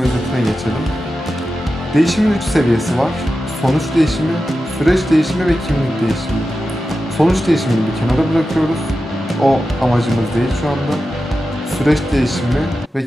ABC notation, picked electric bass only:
X:1
M:4/4
L:1/8
Q:1/4=149
K:Flyd
V:1 name="Picked electric bass" clef=bass
F,,,2 F,,, F,,, D,, D,, F,, F,,, | F,,,2 F,,, F,,, D,, D,, F,, F,,, | C,,2 C,, C,, A,, A,, C, C,, | C,,2 C,, C,, A,, A,, G,,, A,,, |
A,,,2 A,,, A,,, G,, G,, A,, A,,, | A,,,2 A,,, A,,, G,, G,, A,, A,,, | G,,,2 G,,, G,,, F,, F,, G,, G,,, | G,,,2 G,,, G,,, F,, F,, G,, G,,, |]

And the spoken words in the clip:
özetine geçelim. Değişimin üç seviyesi var. Sonuç değişimi, süreç değişimi ve kimlik değişimi. Sonuç değişimini bir kenara bırakıyoruz. O amacımız değil şu anda. Süreç değişimi ve